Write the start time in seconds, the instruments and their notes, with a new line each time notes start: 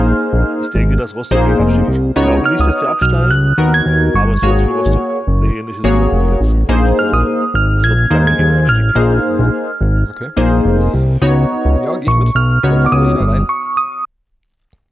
Already playing: analog synth bass A#1, analog polysynth A#3 D#4 G#4 C5, synth bell F6
0.33 analog synth bass A#1
0.75 analog synth bass G#1
1.31 analog synth bass A#1, analog polysynth A#3 D#4 G#4 C5
1.60 analog synth bass F1
1.88 analog synth bass C2
2.16 analog synth bass C#2, analog polysynth B3 D#4 F#4 C#5
2.45 synth bell F6
2.59 analog synth bass C#2, synth bell D#6
3.01 analog synth bass B1, synth bell F6
3.29 analog synth bass C#2, synth bell F#6
3.58 analog synth bass D#2, analog polysynth B3 D#4 F#4 A#4
3.74 synth bell G#6
3.86 analog synth bass D#2
4.14 analog synth bass G1, synth bell C#6
4.42 analog synth bass G#1, analog polysynth A#3 F#4 G#4 C#5
4.86 analog synth bass G#1
5.27 analog synth bass F#1
5.84 analog synth bass G#1, analog polysynth A#3 F#4 G#4 C#5
6.12 analog synth bass F1
6.40 analog synth bass A1
6.69 analog synth bass A#1, analog polysynth A#3 D#4 G#4 C5
6.99 synth bell F6
7.13 analog synth bass A#1, synth bell D#6
7.54 analog synth bass G#1, synth bell F6
7.83 analog synth bass A#1, synth bell G#6
8.10 analog synth bass D#2, analog polysynth A#3 D#4 G#4 C5
8.27 synth bell G#6
8.39 analog synth bass D#2
8.67 analog synth bass A1, synth bell F6
8.95 analog synth bass A#1, analog polysynth A#3 D#4 G#4 C5
9.39 analog synth bass A#1
9.81 analog synth bass G#1
10.37 analog synth bass A#1, analog polysynth A#3 D#4 G#4 C5
10.65 analog synth bass F1
10.94 analog synth bass C2
11.22 analog synth bass C#2, analog polysynth B3 D#4 F#4 C#5
11.65 analog synth bass C#2
12.07 analog synth bass A#1, synth bell C#6
12.35 analog synth bass B1, synth bell F6
12.63 analog synth bass C#2, analog polysynth B3 D#4 F#4 C#5
12.86 synth bell D6
12.92 analog synth bass C#2, synth bell D#6
13.20 analog synth bass G1
13.49 synth bell C#6
13.77 synth bell D#6